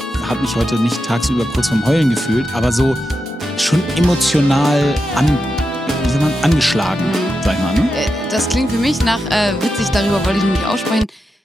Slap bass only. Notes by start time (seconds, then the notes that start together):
0.14 A1
0.30 B1
1.24 C#2
1.55 F#1
1.86 F#1
2.33 F#1
2.49 F#2
2.79 G1
3.42 G2
3.73 E2
3.89 G1
4.04 C2
4.34 C2
4.81 A1
5.13 B1
5.28 C2
5.90 F1
6.21 B1
6.52 E1
6.83 E1
7.29 E1
7.45 E2
7.77 D2
8.38 E2
8.69 B1
8.84 E1
9.00 A1
9.31 A1
9.78 F1
10.09 G1
10.24 A1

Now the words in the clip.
habe mich heute nicht tagsüber kurz vorm Heulen gefühlt, aber so schon emotional an, wie sagt man, angeschlagen, Mhm. sag ich mal, ne? Äh, das klingt für mich nach, äh, witzig, darüber wollte ich nämlich auch sprechen,